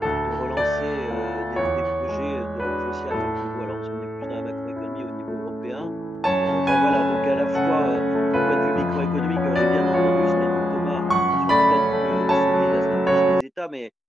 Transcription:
X:1
M:6/8
L:1/16
Q:3/8=48
K:A
V:1 name="Grand piano"
A2 d4 c4 B2 | A8- A2 z2 | [K:F#m] [ca]2 [Bg]4 [Af]4 [^EB]2- | [^EB]4 [Fd]2 [Ec]6 |
[fc']2 [db]4 [ca]4 [Fc]2 |]
V:2 name="Grand piano" clef=bass
D,,2 A,2 [B,=F]2 E,,2 G,2 [D^F]2 | A,,2 A,2 C2 E2 A,2 E,2 | [K:F#m] F,, C, C A, C A, C, A, C A, C, A, | ^E,, ^E, B, C B, G, E, G, B, G, E, G, |
F,, C, A, C A, F, C, F, A, F, C, F, |]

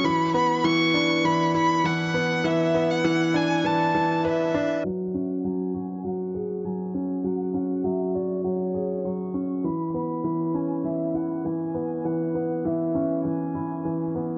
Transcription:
X:1
M:4/4
L:1/16
Q:1/4=100
K:F#m
V:1 name="Violin"
b2 b2 c'4 b2 b2 f4 | e3 f3 g2 a4 e4 | f4 g4 f4 g4 | f2 f2 e2 d2 c4 c'4 |
b2 b4 g2 e2 f2 g4 | f4 e4 g6 z2 |]
V:2 name="Felt piano" clef=bass
E,2 B,2 E,2 D2 E,2 E2 E,2 B,2 | E,2 B,2 E,2 D2 E,2 E,2 B2 D2 | F,2 C2 F,2 F2 F,2 G2 F,2 C2 | F,2 C2 F,2 F2 F,2 G2 F,2 C2 |
E,2 B,2 E,2 C2 E,2 E2 E,2 B,2 | E,2 B,2 E,2 C2 E,2 E2 E,2 B,2 |]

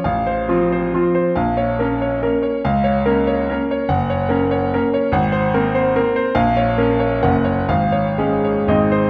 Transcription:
X:1
M:3/4
L:1/8
Q:1/4=140
K:Bbm
V:1 name="Grand piano"
f c F c F c | f d B d B d | f d B d B d | [K:Db] g d B d B d |
g c B c B c | f d B d g d | f d A d e c |]
V:2 name="Grand piano"
=A,,,2 [F,C]2 [F,C]2 | B,,,2 [B,D]2 [B,D]2 | D,,2 [B,D]2 [B,D]2 | [K:Db] G,,,2 [B,D]2 [B,D]2 |
A,,,2 [B,C]2 [B,C]2 | B,,,2 [B,D]2 [G,,,B,D]2 | A,,,2 [A,D]2 [A,,,A,CE]2 |]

